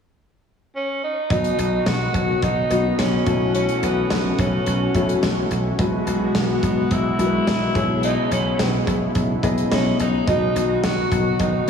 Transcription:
0.76 tenor saxophone C#4
1.04 tenor saxophone D#4
1.30 slap bass B1, grand piano B2 B3 D#4 F#4 D#5, analog synth pad D#3 F#3 B3 F#4, tenor saxophone D#4, kick, closed hi-hat
1.44 closed hi-hat
1.58 slap bass B1, closed hi-hat
1.86 slap bass B1, tenor saxophone F#4, snare, closed hi-hat
2.14 slap bass B1, kick, closed hi-hat
2.42 slap bass B1, tenor saxophone D#4, kick, closed hi-hat
2.70 slap bass B1, grand piano B3 D#4 F#4 D#5, closed hi-hat
2.98 slap bass B1, tenor saxophone C#4, snare, closed hi-hat
3.26 slap bass B1, grand piano B2 A3 E4 F#4 C#5, analog synth pad E3 A3 C#4 F#4, kick, closed hi-hat
3.55 tenor saxophone C#4, closed hi-hat
3.69 closed hi-hat
3.83 slap bass B1, tenor saxophone B3, closed hi-hat
4.10 slap bass B1, snare, closed hi-hat
4.38 slap bass B1, tenor saxophone C#4, kick, closed hi-hat
4.66 slap bass B1, closed hi-hat
4.94 slap bass B1, grand piano A3 E4 F#4 C#5, kick, closed hi-hat
5.09 closed hi-hat
5.23 slap bass B1, snare, closed hi-hat
5.51 slap bass B1, closed hi-hat
5.79 slap bass B1, grand piano B2 G#3 E4 F#4 B4, analog synth pad G#3 B3 F#4, kick, closed hi-hat
6.07 slap bass B1, closed hi-hat
6.35 slap bass B1, tenor saxophone B3, snare, closed hi-hat
6.63 slap bass B1, kick, closed hi-hat
6.91 slap bass B1, tenor saxophone E4, kick, closed hi-hat
7.18 slap bass B1, grand piano G#3 E4 F#4 A#4, closed hi-hat
7.26 grand piano B4
7.47 slap bass B1, snare, closed hi-hat
7.74 slap bass B1, grand piano B2 B3 E4 G#4 C#5, analog synth pad C#3 B3 E4, kick, closed hi-hat
8.03 tenor saxophone D#4, closed hi-hat
8.31 slap bass B1, tenor saxophone C#4, closed hi-hat
8.59 slap bass B1, snare, closed hi-hat
8.87 slap bass B1, kick, closed hi-hat
9.15 slap bass B1, kick, closed hi-hat
9.43 slap bass B1, grand piano B3 E4 G#4 D#5, kick, closed hi-hat
9.58 closed hi-hat
9.71 slap bass B1, tenor saxophone C#4, snare, closed hi-hat
9.99 slap bass B1, tenor saxophone D#4, closed hi-hat
10.27 slap bass B1, grand piano B2 B3 D#4 F#4 D#5, analog synth pad D#3 F#3 B3 F#4, tenor saxophone D#4, kick, closed hi-hat
10.55 slap bass B1, closed hi-hat
10.84 slap bass B1, tenor saxophone F#4, snare, closed hi-hat
11.12 slap bass B1, kick, closed hi-hat
11.39 slap bass B1, tenor saxophone D#4, kick, closed hi-hat

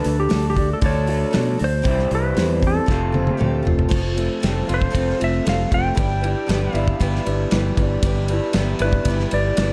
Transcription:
Already playing: clean electric guitar D3 A3 D4 F#4, electric slide guitar B4
0.03 fingered electric bass D2, twelve-string acoustic guitar D4 F#4 A4, open hi-hat
0.20 electric slide guitar G4
0.29 fingered electric bass D2, twelve-string acoustic guitar A3 D4 F#4 A4, snare, open hi-hat
0.50 electric slide guitar G4
0.55 twelve-string acoustic guitar D4 F#4 A4, kick, open hi-hat
0.73 electric slide guitar A4
0.81 fingered electric bass D2, twelve-string acoustic guitar D3 A3 D4 F#4 A4, clean electric guitar D3 A3 D4 F#4, kick, open hi-hat
0.86 electric slide guitar C#5
1.06 clean electric guitar A3 D4 F#4, twelve-string acoustic guitar D4 F#4 A4, open hi-hat
1.11 clean electric guitar D3
1.31 twelve-string acoustic guitar A3 D4 F#4 A4, snare, open hi-hat
1.36 fingered electric bass B2
1.58 fingered electric bass D2, twelve-string acoustic guitar D4 F#4 A4, open hi-hat
1.64 electric slide guitar C5
1.82 fingered electric bass C2, twelve-string acoustic guitar C3 E3 G3 C4 E4 C5, clean electric guitar C3 E3, kick, open hi-hat
1.86 clean electric guitar G3 C4 E4
1.99 snare
2.09 fingered electric bass C2, twelve-string acoustic guitar G3 C4 E4 C5, open hi-hat
2.15 electric slide guitar B4
2.35 fingered electric bass E2, twelve-string acoustic guitar G3 C4 E4 C5, snare, open hi-hat
2.60 twelve-string acoustic guitar C4 E4 C5, kick, open hi-hat
2.64 twelve-string acoustic guitar G3, electric slide guitar A4
2.86 fingered electric bass F1, clean electric guitar F2 C3 F3 A3, twelve-string acoustic guitar F3 A3 C4 F4 A4, kick, snare
2.91 clean electric guitar C4 F4
3.12 twelve-string acoustic guitar C4 F4 A4, high tom
3.27 high tom
3.35 twelve-string acoustic guitar A3 C4, electric slide guitar G4
3.39 fingered electric bass D2, twelve-string acoustic guitar F4 A4, mid tom
3.63 fingered electric bass F1, twelve-string acoustic guitar C4 F4 A4
3.67 floor tom
3.79 floor tom
3.89 fingered electric bass F1, clean electric guitar F2, twelve-string acoustic guitar F3 A3 C4 F4 A4, kick, crash
4.14 clean electric guitar A3, twelve-string acoustic guitar C4 F4 A4, ride
4.40 fingered electric bass F1, twelve-string acoustic guitar A3 C4 F4 A4, clean electric guitar C4, snare, ride
4.65 twelve-string acoustic guitar C4 F4 A4
4.69 fingered electric bass F1, clean electric guitar F4, ride
4.74 electric slide guitar C5
4.82 kick
4.90 twelve-string acoustic guitar F3 A3 C4 F4 A4, clean electric guitar C4
4.94 fingered electric bass F1, kick, ride
5.10 snare
5.17 clean electric guitar A3, twelve-string acoustic guitar C4 F4 A4, ride
5.22 fingered electric bass F1, electric slide guitar E5
5.45 fingered electric bass F1, clean electric guitar F3, twelve-string acoustic guitar A3 C4 F4 A4, snare, ride
5.49 electric slide guitar F5
5.69 fingered electric bass F1, clean electric guitar A3, twelve-string acoustic guitar C4 F4 A4, kick, ride
5.74 electric slide guitar G5
5.95 fingered electric bass G1, clean electric guitar G2, twelve-string acoustic guitar G3 D4 E4 B4, kick, ride
6.21 clean electric guitar G3, twelve-string acoustic guitar D4 E4 B4, ride
6.46 fingered electric bass G1, twelve-string acoustic guitar G3 D4 E4 B4, clean electric guitar B3, snare, ride
6.73 fingered electric bass G1, twelve-string acoustic guitar D4 E4 B4, clean electric guitar E4, electric slide guitar F5, ride
6.88 kick
7.00 fingered electric bass G1, twelve-string acoustic guitar G3 D4 E4 B4, clean electric guitar B3, kick, ride
7.16 snare
7.26 fingered electric bass G1, clean electric guitar G3, twelve-string acoustic guitar D4 E4 B4, ride
7.51 fingered electric bass G1, clean electric guitar E3, twelve-string acoustic guitar G3 D4 E4, snare, ride
7.55 twelve-string acoustic guitar B4
7.77 fingered electric bass G1, clean electric guitar G3, twelve-string acoustic guitar D4 E4 B4, kick, ride
8.03 fingered electric bass G1, clean electric guitar G2, twelve-string acoustic guitar G3 D4 E4 B4, kick, ride
8.28 clean electric guitar G3, twelve-string acoustic guitar B4, ride
8.33 twelve-string acoustic guitar D4 E4
8.53 fingered electric bass G1, twelve-string acoustic guitar G3 D4, clean electric guitar B3, snare, ride
8.58 twelve-string acoustic guitar E4 B4
8.79 fingered electric bass G1, clean electric guitar E4, twelve-string acoustic guitar E4 B4, electric slide guitar B4, ride
8.85 twelve-string acoustic guitar D4
8.93 kick
9.05 fingered electric bass G1, twelve-string acoustic guitar G3 D4, clean electric guitar B3, kick, ride
9.09 twelve-string acoustic guitar E4 B4
9.20 snare
9.31 fingered electric bass G1, clean electric guitar G3, twelve-string acoustic guitar B4, electric slide guitar D5, ride
9.36 twelve-string acoustic guitar D4 E4
9.57 fingered electric bass G1, clean electric guitar E3, twelve-string acoustic guitar G3 D4 E4, snare, ride
9.61 twelve-string acoustic guitar B4

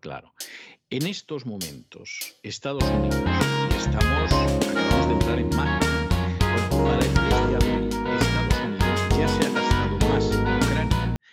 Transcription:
0.40 closed hi-hat
1.00 closed hi-hat
1.61 closed hi-hat
2.21 closed hi-hat
2.80 fingered electric bass C#2, clean electric guitar F3 C4 D#4 G#4, fm electric piano G#3 C#4 D#4 F4 C5, kick, closed hi-hat
2.96 muted clean electric guitar stroke
3.10 horn section A#3 A#4, muted clean electric guitar stroke, closed hi-hat
3.25 fingered electric bass F2, clean electric guitar F3 C4 D#4 G#4, horn section C4 C5
3.40 fingered electric bass C#3, horn section A#3 A#4, muted clean electric guitar stroke, snare, closed hi-hat
3.56 muted clean electric guitar stroke
3.71 clean electric guitar F3 C4 D#4 A#4, kick, closed hi-hat
3.86 fingered electric bass C#2, muted clean electric guitar stroke
4.00 fingered electric bass D#2, horn section G#3 G#4, muted clean electric guitar stroke, kick, closed hi-hat
4.16 clean electric guitar F3 C4 D#4 G#4
4.31 fingered electric bass C#2, clean electric guitar F3 C4 D#4 G#4, fm electric piano G#3 C#4 D#4 F4 C5, kick, closed hi-hat
4.46 muted clean electric guitar stroke, snare
4.61 muted clean electric guitar stroke, snare, closed hi-hat
4.75 clean electric guitar F3 C4 D#4 G#4, horn section A#3 A#4
4.90 fingered electric bass D#2, clean electric guitar F#3 C#4 F4 C#5, fm electric piano F#3 C#4 D#4 F4 A#4, kick, closed hi-hat
5.05 muted clean electric guitar stroke
5.20 fingered electric bass D#2, clean electric guitar F#3 C#4 F4 A#4, kick, closed hi-hat
5.35 muted clean electric guitar stroke
5.51 fingered electric bass D#2, horn section A#3 A#4, muted clean electric guitar stroke, closed hi-hat
5.65 clean electric guitar F#3 C#4 F4 A#4, horn section C#4 C#5
5.80 fingered electric bass D#2, horn section A#3 A#4, muted clean electric guitar stroke, snare, closed hi-hat
5.96 muted clean electric guitar stroke
6.10 fingered electric bass F2, clean electric guitar F#3 C#4 F4 C#5, kick, closed hi-hat
6.26 muted clean electric guitar stroke
6.40 fingered electric bass F#2, clean electric guitar F#3 C#4 F4 A#4, horn section G#3 G#4, kick, closed hi-hat
6.55 muted clean electric guitar stroke, snare
6.70 fingered electric bass C#2, fm electric piano F#3 C#4 D#4 F4 G#4, muted clean electric guitar stroke, closed hi-hat
6.79 fm electric piano A#4
6.85 clean electric guitar F#3 C#4 F4 C#5
7.00 fingered electric bass C#2, muted clean electric guitar stroke, snare, closed hi-hat
7.16 clean electric guitar F#3 C#4 F4 A#4, horn section A#3 A#4, kick
7.30 fingered electric bass G#1, clean electric guitar F#3 B3 D#4 B4, fm electric piano G#3 B3 D#4 F#4 A4, kick, closed hi-hat
7.38 fm electric piano A#4
7.46 muted clean electric guitar stroke
7.61 clean electric guitar F#3 B3 D#4 A#4, kick, closed hi-hat
7.75 muted clean electric guitar stroke
7.91 horn section A#3 A#4, muted clean electric guitar stroke, closed hi-hat
8.05 fingered electric bass F#1, clean electric guitar F#3 B3 D#4 A#4, horn section B3 B4
8.20 fingered electric bass A#1, horn section A#3 A#4, muted clean electric guitar stroke, snare, closed hi-hat
8.36 muted clean electric guitar stroke
8.50 clean electric guitar F#3 B3 D#4 B4, kick, closed hi-hat
8.65 muted clean electric guitar stroke
8.79 fingered electric bass F#2, clean electric guitar F#3 B3 D#4 A#4, horn section G#3 G#4, kick, closed hi-hat
8.95 muted clean electric guitar stroke, snare
9.11 fingered electric bass F#1, fm electric piano G#3 B3 D#4 F#4 A#4, muted clean electric guitar stroke, kick, closed hi-hat
9.25 clean electric guitar F#3 B3 D#4 B4, snare
9.40 muted clean electric guitar stroke, snare, closed hi-hat
9.55 clean electric guitar F#3 B3 D#4 A#4, horn section A#3 A#4
9.69 fingered electric bass F#1, clean electric guitar F#3 B3 D#4 B4, kick, closed hi-hat
9.85 muted clean electric guitar stroke
10.00 fingered electric bass G#1, clean electric guitar F#3 B3 D#4 A#4, fm electric piano G#3 B3 D#4 F#4 A4, kick, closed hi-hat
10.08 fm electric piano A#4
10.16 muted clean electric guitar stroke
10.30 fingered electric bass G#1, horn section A#3 A#4, muted clean electric guitar stroke, closed hi-hat
10.45 clean electric guitar F#3 B3 D#4 A#4, horn section B3 B4
10.61 fingered electric bass A#1, horn section A#3 A#4, muted clean electric guitar stroke, snare, closed hi-hat
10.76 muted clean electric guitar stroke
10.91 fingered electric bass A#1, clean electric guitar F#3 B3 D#4 B4, kick, closed hi-hat
11.06 muted clean electric guitar stroke

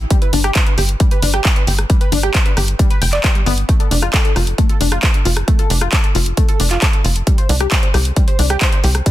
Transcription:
0.10 synth arpeggio sound G3, kick, closed hi-hat
0.22 synth arpeggio sound B4, closed hi-hat
0.33 analog synth bass G1, synth arpeggio sound D4, open hi-hat
0.44 synth arpeggio sound G4, cross-stick, closed hi-hat
0.55 kick, clap, closed hi-hat
0.67 synth arpeggio sound B4, closed hi-hat
0.78 analog synth bass G1, synth arpeggio sound G4, open hi-hat
0.89 closed hi-hat
1.00 synth arpeggio sound G3, kick, closed hi-hat
1.11 synth arpeggio sound B4, closed hi-hat
1.22 analog synth bass G1, synth arpeggio sound D4, open hi-hat
1.34 synth arpeggio sound G4, cross-stick, closed hi-hat
1.45 kick, clap, closed hi-hat
1.56 synth arpeggio sound B4, closed hi-hat
1.67 analog synth bass G1, synth arpeggio sound G4, open hi-hat
1.79 cross-stick, closed hi-hat
1.90 synth arpeggio sound G3, kick, closed hi-hat
2.01 synth arpeggio sound B4, closed hi-hat
2.12 analog synth bass G1, synth arpeggio sound D4, open hi-hat
2.23 synth arpeggio sound G4, cross-stick, closed hi-hat
2.35 kick, clap, closed hi-hat
2.46 synth arpeggio sound B4, closed hi-hat
2.57 analog synth bass G1, synth arpeggio sound G4, cross-stick, open hi-hat
2.68 closed hi-hat
2.79 synth arpeggio sound G3, kick, closed hi-hat
2.91 synth arpeggio sound B4, closed hi-hat
3.02 analog synth bass F1, synth arpeggio sound G5, open hi-hat
3.13 synth arpeggio sound D5, clap, closed hi-hat
3.24 synth arpeggio sound G4, kick, clap, closed hi-hat
3.35 synth arpeggio sound G3, closed hi-hat
3.46 analog synth bass G1, synth arpeggio sound B3, open hi-hat
3.58 closed hi-hat
3.69 synth arpeggio sound A3, kick, closed hi-hat
3.80 synth arpeggio sound A4, closed hi-hat
3.91 analog synth bass F1, synth arpeggio sound D4, open hi-hat
4.02 synth arpeggio sound F4, cross-stick, closed hi-hat
4.14 synth arpeggio sound A4, kick, clap, closed hi-hat
4.25 synth arpeggio sound A4, closed hi-hat
4.36 analog synth bass F1, synth arpeggio sound F4, cross-stick, open hi-hat
4.47 closed hi-hat
4.58 synth arpeggio sound A3, kick, closed hi-hat
4.69 synth arpeggio sound A4, closed hi-hat
4.81 analog synth bass F1, synth arpeggio sound D4, open hi-hat
4.92 synth arpeggio sound F4, cross-stick, closed hi-hat
5.03 synth arpeggio sound A4, kick, clap, closed hi-hat
5.14 synth arpeggio sound A4, closed hi-hat
5.25 analog synth bass F1, synth arpeggio sound F4, open hi-hat
5.37 cross-stick, closed hi-hat
5.48 synth arpeggio sound A3, kick, closed hi-hat
5.59 synth arpeggio sound A4, closed hi-hat
5.70 analog synth bass F1, synth arpeggio sound D4, open hi-hat
5.81 synth arpeggio sound F4, cross-stick, closed hi-hat
5.93 synth arpeggio sound A4, kick, clap, closed hi-hat
6.04 synth arpeggio sound A4, closed hi-hat
6.15 analog synth bass F1, synth arpeggio sound F4, open hi-hat
6.26 closed hi-hat
6.37 synth arpeggio sound A3, kick, closed hi-hat
6.49 synth arpeggio sound A4, closed hi-hat
6.60 analog synth bass F1, synth arpeggio sound D4, open hi-hat
6.71 synth arpeggio sound F4, clap, closed hi-hat
6.82 synth arpeggio sound A4, kick, clap, closed hi-hat
6.93 synth arpeggio sound A4, closed hi-hat
7.05 analog synth bass F1, synth arpeggio sound F4, open hi-hat
7.16 closed hi-hat
7.27 synth arpeggio sound G3, kick, closed hi-hat
7.38 synth arpeggio sound C5, closed hi-hat
7.49 analog synth bass C2, synth arpeggio sound D4, open hi-hat
7.60 synth arpeggio sound G4, cross-stick, closed hi-hat
7.72 synth arpeggio sound C5, kick, clap, closed hi-hat
7.83 synth arpeggio sound C5, closed hi-hat
7.94 analog synth bass C2, synth arpeggio sound G4, cross-stick, open hi-hat
8.05 closed hi-hat
8.16 synth arpeggio sound G3, kick, closed hi-hat
8.28 synth arpeggio sound C5, closed hi-hat
8.39 analog synth bass C2, synth arpeggio sound D4, open hi-hat
8.50 synth arpeggio sound G4, cross-stick, closed hi-hat
8.61 synth arpeggio sound C5, kick, clap, closed hi-hat
8.72 synth arpeggio sound C5, closed hi-hat
8.84 analog synth bass C2, synth arpeggio sound G4, open hi-hat
8.95 cross-stick, closed hi-hat
9.06 synth arpeggio sound G3, kick, closed hi-hat

